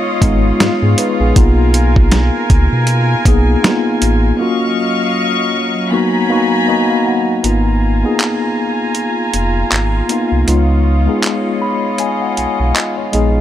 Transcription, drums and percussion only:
0.22 kick, closed hi-hat
0.60 snare, closed hi-hat
0.98 closed hi-hat
1.36 kick, closed hi-hat
1.74 closed hi-hat
1.96 kick
2.12 snare, closed hi-hat
2.50 kick, closed hi-hat
2.87 closed hi-hat
3.25 kick, closed hi-hat
3.64 snare, closed hi-hat
4.02 closed hi-hat
7.44 closed hi-hat
8.20 clap, closed hi-hat
8.95 closed hi-hat
9.34 closed hi-hat
9.72 clap, closed hi-hat
10.09 closed hi-hat
10.48 closed hi-hat
11.23 clap, closed hi-hat
11.98 closed hi-hat
12.37 closed hi-hat
12.76 clap, closed hi-hat
13.13 closed hi-hat

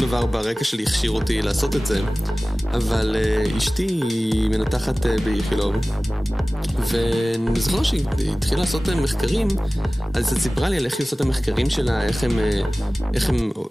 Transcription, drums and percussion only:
0.00 snare, closed hi-hat
0.22 kick, cross-stick, closed hi-hat
0.43 closed hi-hat
0.56 cross-stick
0.65 open hi-hat
0.86 kick, closed hi-hat
1.08 closed hi-hat
1.21 kick, cross-stick
1.30 closed hi-hat
1.51 kick, closed hi-hat
1.64 cross-stick
1.73 snare, closed hi-hat
1.94 snare, closed hi-hat
2.08 cross-stick
2.16 closed hi-hat
2.29 cross-stick
2.38 open hi-hat
2.59 closed hi-hat
2.81 closed hi-hat
2.94 kick, cross-stick
3.02 closed hi-hat
3.24 kick, closed hi-hat
3.37 cross-stick
3.45 snare, closed hi-hat
3.67 kick, cross-stick, closed hi-hat
3.88 closed hi-hat
4.02 cross-stick
4.10 open hi-hat
4.32 kick, closed hi-hat
4.53 closed hi-hat
4.67 kick, cross-stick
4.75 closed hi-hat
4.96 kick, closed hi-hat
5.10 cross-stick
5.18 snare, closed hi-hat
5.40 snare, closed hi-hat
5.53 cross-stick
5.61 closed hi-hat
5.74 cross-stick
5.83 open hi-hat
6.04 closed hi-hat
6.26 closed hi-hat
6.39 kick, cross-stick
6.48 closed hi-hat
6.69 kick, closed hi-hat
6.82 cross-stick
6.91 snare, closed hi-hat
7.12 cross-stick, snare, closed hi-hat
7.34 closed hi-hat
7.47 cross-stick
7.55 snare, open hi-hat
7.69 snare
7.77 kick, closed hi-hat
7.99 closed hi-hat
8.12 kick, cross-stick
8.20 closed hi-hat
8.42 kick, closed hi-hat
8.55 cross-stick
8.63 snare, closed hi-hat
8.85 snare, closed hi-hat
8.98 cross-stick
9.07 closed hi-hat
9.20 cross-stick
9.28 open hi-hat
9.50 closed hi-hat
9.71 closed hi-hat
9.85 kick, cross-stick
9.93 closed hi-hat
10.15 kick, closed hi-hat
10.28 cross-stick
10.36 snare, closed hi-hat
10.58 kick, cross-stick, closed hi-hat
10.79 closed hi-hat
10.93 cross-stick
11.01 open hi-hat
11.22 kick, closed hi-hat
11.44 closed hi-hat
11.57 kick, cross-stick
11.65 closed hi-hat
11.87 kick, closed hi-hat
12.00 cross-stick
12.09 snare, closed hi-hat
12.30 snare, closed hi-hat
12.43 cross-stick
12.52 closed hi-hat
12.65 cross-stick
12.73 open hi-hat
12.95 closed hi-hat
13.17 closed hi-hat
13.30 kick, cross-stick
13.38 closed hi-hat

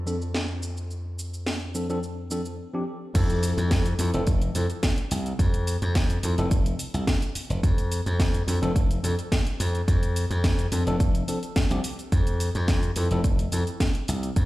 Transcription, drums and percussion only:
0.07 cabasa
0.22 cabasa
0.34 snare, cabasa
0.63 cabasa
0.77 cabasa
0.91 cabasa
1.19 cabasa
1.34 cabasa
1.47 snare, cabasa
1.75 cabasa
1.90 cabasa
2.03 cabasa
2.31 cabasa
2.45 cabasa
3.15 kick, closed hi-hat, crash, cabasa
3.30 closed hi-hat, cabasa
3.43 open hi-hat, cabasa
3.58 closed hi-hat, cabasa
3.71 kick, snare, closed hi-hat, cabasa
3.86 closed hi-hat, cabasa
3.99 open hi-hat, cabasa
4.14 closed hi-hat, cabasa
4.27 kick, closed hi-hat, cabasa
4.42 closed hi-hat, cabasa
4.55 open hi-hat, cabasa
4.70 closed hi-hat, cabasa
4.83 kick, snare, closed hi-hat, cabasa
4.98 closed hi-hat
5.11 open hi-hat, cabasa
5.26 closed hi-hat, cabasa
5.39 kick, closed hi-hat, cabasa
5.54 closed hi-hat, cabasa
5.67 open hi-hat, cabasa
5.82 closed hi-hat, cabasa
5.95 kick, snare, closed hi-hat, cabasa
6.10 closed hi-hat, cabasa
6.23 open hi-hat, cabasa
6.38 closed hi-hat, cabasa
6.51 kick, closed hi-hat, cabasa
6.66 closed hi-hat, cabasa
6.79 open hi-hat, cabasa
6.94 closed hi-hat, cabasa
7.07 kick, snare, closed hi-hat, cabasa
7.22 closed hi-hat, cabasa
7.35 open hi-hat, cabasa
7.50 closed hi-hat, cabasa
7.63 kick, closed hi-hat, cabasa
7.78 closed hi-hat, cabasa
7.92 open hi-hat, cabasa
8.06 closed hi-hat, cabasa
8.20 kick, snare, closed hi-hat, cabasa
8.34 closed hi-hat, cabasa
8.48 open hi-hat, cabasa
8.63 closed hi-hat, cabasa
8.76 kick, closed hi-hat, cabasa
8.91 closed hi-hat, cabasa
9.04 open hi-hat, cabasa
9.19 closed hi-hat, cabasa
9.32 kick, snare, closed hi-hat, cabasa
9.47 closed hi-hat
9.60 open hi-hat, cabasa
9.75 closed hi-hat, cabasa
9.88 kick, closed hi-hat, cabasa
10.03 closed hi-hat, cabasa
10.16 open hi-hat, cabasa
10.31 closed hi-hat, cabasa
10.44 kick, snare, closed hi-hat, cabasa
10.59 closed hi-hat, cabasa
10.72 open hi-hat, cabasa
10.87 closed hi-hat, cabasa
11.00 kick, closed hi-hat, cabasa
11.15 closed hi-hat, cabasa
11.28 open hi-hat, cabasa
11.43 closed hi-hat, cabasa
11.56 kick, snare, closed hi-hat, cabasa
11.71 closed hi-hat, cabasa
11.84 open hi-hat, cabasa
11.99 closed hi-hat, cabasa
12.12 kick, closed hi-hat, cabasa
12.27 closed hi-hat, cabasa
12.40 open hi-hat, cabasa
12.55 closed hi-hat, cabasa
12.68 kick, snare, closed hi-hat, cabasa
12.83 closed hi-hat, cabasa
12.96 open hi-hat, cabasa
13.11 closed hi-hat, cabasa
13.24 kick, closed hi-hat, cabasa
13.39 closed hi-hat, cabasa
13.52 open hi-hat, cabasa
13.67 closed hi-hat, cabasa
13.80 kick, snare, closed hi-hat, cabasa
13.95 closed hi-hat
14.08 open hi-hat, cabasa
14.23 closed hi-hat, cabasa
14.36 kick, closed hi-hat, cabasa

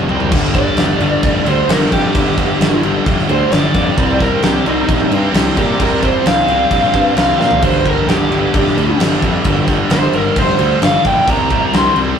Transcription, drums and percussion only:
0.09 mid tom
0.20 floor tom
0.32 kick, crash
0.55 kick, snare, crash
0.77 snare, crash
1.00 crash
1.23 kick, crash
1.46 crash
1.69 snare, crash
1.92 kick, crash
2.15 kick, crash
2.38 kick, crash
2.61 snare, crash
2.83 crash
3.06 kick, crash
3.19 snare
3.29 crash
3.52 snare, crash
3.74 kick, crash
3.98 kick, crash
4.20 kick, snare, crash
4.43 snare, crash
4.66 crash
4.89 kick, crash
5.12 crash
5.34 snare, crash
5.57 kick, crash
5.80 kick, crash
6.03 kick, crash
6.26 snare, crash
6.48 crash
6.71 kick, crash
6.93 kick, crash
7.17 snare, crash
7.41 snare
7.51 floor tom
7.62 kick, crash
7.86 kick, crash
8.09 snare, crash
8.32 crash
8.54 kick, crash
8.67 snare
8.78 crash
9.00 snare, crash
9.22 kick, crash
9.44 kick, crash
9.67 kick, snare, crash
9.90 snare, crash
10.13 crash
10.36 kick, crash
10.59 crash
10.82 snare, crash
11.05 kick, crash
11.28 kick, crash
11.50 kick, crash
11.73 snare, crash
11.96 crash

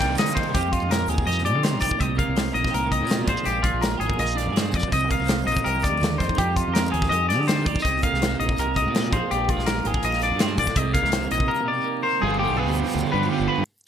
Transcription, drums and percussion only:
0.00 kick, snare, ride
0.18 snare, ride
0.37 kick, ride
0.55 kick, closed hi-hat
0.73 kick, closed hi-hat
0.91 snare, closed hi-hat
1.08 closed hi-hat
1.18 kick
1.27 closed hi-hat
1.38 snare
1.46 closed hi-hat
1.63 snare, closed hi-hat
1.81 kick, snare, closed hi-hat
1.91 kick
2.01 kick, closed hi-hat
2.19 kick, closed hi-hat
2.36 snare, closed hi-hat
2.55 closed hi-hat
2.64 kick, snare
2.74 closed hi-hat
2.92 kick, closed hi-hat
3.10 snare, closed hi-hat
3.27 kick, closed hi-hat
3.45 closed hi-hat
3.64 kick, closed hi-hat
3.82 snare, closed hi-hat
4.01 closed hi-hat
4.10 kick
4.19 closed hi-hat
4.38 snare, closed hi-hat
4.56 snare, closed hi-hat
4.74 kick, closed hi-hat
4.83 kick
4.92 kick, closed hi-hat
5.11 kick, closed hi-hat
5.28 snare, closed hi-hat
5.47 closed hi-hat
5.57 kick
5.66 closed hi-hat
5.84 kick, closed hi-hat
6.03 snare, closed hi-hat
6.20 kick, snare, closed hi-hat
6.29 kick
6.38 kick, closed hi-hat
6.56 kick, closed hi-hat
6.75 snare, closed hi-hat
6.94 closed hi-hat
7.02 kick, snare
7.12 closed hi-hat
7.30 snare, closed hi-hat
7.48 snare, closed hi-hat
7.66 kick, closed hi-hat
7.76 kick
7.85 kick, closed hi-hat
8.03 kick, closed hi-hat
8.14 snare
8.22 snare, closed hi-hat
8.40 closed hi-hat
8.49 kick
8.58 closed hi-hat
8.76 kick, closed hi-hat
8.95 snare, closed hi-hat
9.12 kick, closed hi-hat
9.31 closed hi-hat
9.49 kick, closed hi-hat
9.59 snare
9.66 snare, closed hi-hat
9.85 closed hi-hat
9.94 kick
10.03 closed hi-hat
10.13 snare
10.22 snare, closed hi-hat
10.39 snare, closed hi-hat
10.58 kick, snare, closed hi-hat
10.67 kick, snare
10.76 kick, closed hi-hat
10.95 kick, closed hi-hat
11.05 snare
11.12 snare, closed hi-hat
11.31 closed hi-hat
11.40 kick

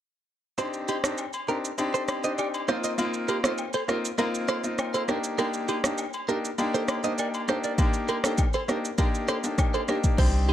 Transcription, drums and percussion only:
0.58 high agogo, shaker
0.73 shaker
0.88 high agogo, shaker
1.04 cross-stick, shaker
1.18 low woodblock, shaker
1.33 high agogo, shaker
1.49 shaker
1.65 shaker
1.78 high agogo, shaker
1.94 shaker
2.08 cross-stick, high agogo, shaker
2.24 shaker
2.38 low woodblock, shaker
2.54 high agogo, shaker
2.68 cross-stick, shaker
2.84 shaker
2.98 high agogo, shaker
3.14 shaker
3.28 high agogo, shaker
3.44 cross-stick, shaker
3.58 low woodblock, shaker
3.73 high agogo, shaker
3.89 cross-stick, shaker
4.05 shaker
4.18 high agogo, shaker
4.35 shaker
4.48 cross-stick, high agogo, shaker
4.64 shaker
4.78 cross-stick, low woodblock, shaker
4.94 high agogo, shaker
5.08 cross-stick, shaker
5.24 shaker
5.38 high agogo, shaker
5.54 shaker
5.68 high agogo, shaker
5.84 cross-stick, shaker
5.98 low woodblock, shaker
6.13 high agogo, shaker
6.29 shaker
6.45 shaker
6.58 high agogo, shaker
6.75 shaker
6.88 cross-stick, high agogo, shaker
7.04 shaker
7.18 low woodblock, shaker
7.34 high agogo, shaker
7.48 cross-stick, shaker
7.64 shaker
7.78 kick, high agogo, shaker
7.93 shaker
8.08 high agogo, shaker
8.24 cross-stick, shaker
8.38 kick, low woodblock, shaker
8.53 high agogo, shaker
8.69 cross-stick, shaker
8.85 shaker
8.98 kick, high agogo, shaker
9.15 shaker
9.28 cross-stick, high agogo, shaker
9.44 shaker
9.58 kick, cross-stick, low woodblock, shaker
9.74 high agogo, shaker
9.88 cross-stick, shaker
10.04 kick, shaker
10.18 kick, crash, high agogo
10.49 high agogo

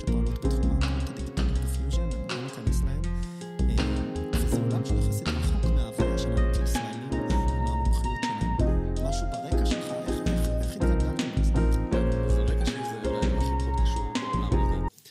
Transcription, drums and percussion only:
0.07 kick, closed hi-hat
0.26 closed hi-hat
0.45 kick, closed hi-hat
0.63 kick, closed hi-hat
0.81 clap, closed hi-hat
1.00 closed hi-hat
1.19 closed hi-hat
1.37 kick, clap, closed hi-hat
1.55 closed hi-hat
1.74 closed hi-hat
1.93 kick, closed hi-hat
2.11 closed hi-hat
2.30 clap, closed hi-hat
2.48 closed hi-hat
2.67 kick, closed hi-hat
3.04 closed hi-hat
3.23 closed hi-hat
3.41 closed hi-hat
3.59 kick, closed hi-hat
3.78 clap, closed hi-hat
3.96 closed hi-hat
4.16 closed hi-hat
4.33 kick, clap, closed hi-hat
4.52 closed hi-hat
4.71 closed hi-hat
4.89 kick, closed hi-hat
5.26 clap, closed hi-hat
5.44 kick, closed hi-hat
5.63 kick, closed hi-hat
6.00 kick, closed hi-hat
6.19 closed hi-hat
6.37 kick, closed hi-hat
6.55 kick, closed hi-hat
6.74 snare, closed hi-hat
6.93 closed hi-hat
7.12 closed hi-hat
7.30 kick, snare, closed hi-hat
7.48 closed hi-hat
7.67 closed hi-hat
7.85 kick, closed hi-hat
8.04 closed hi-hat
8.23 snare, closed hi-hat
8.41 closed hi-hat
8.59 kick, closed hi-hat
8.96 closed hi-hat
9.15 closed hi-hat
9.34 closed hi-hat
9.52 kick, closed hi-hat
9.70 snare, closed hi-hat
9.89 closed hi-hat
10.08 closed hi-hat
10.26 kick, snare, closed hi-hat
10.45 closed hi-hat
10.63 closed hi-hat
10.82 kick, closed hi-hat
11.00 closed hi-hat
11.19 snare, closed hi-hat
11.37 kick, closed hi-hat
11.56 kick, open hi-hat
11.93 kick, closed hi-hat
12.12 closed hi-hat
12.30 kick, closed hi-hat
12.48 kick, closed hi-hat
12.66 snare, closed hi-hat
12.85 closed hi-hat
13.05 closed hi-hat
13.22 kick, snare, closed hi-hat
13.41 closed hi-hat
13.60 closed hi-hat
13.78 kick, closed hi-hat
13.96 closed hi-hat
14.15 snare, closed hi-hat
14.33 closed hi-hat
14.52 kick, closed hi-hat

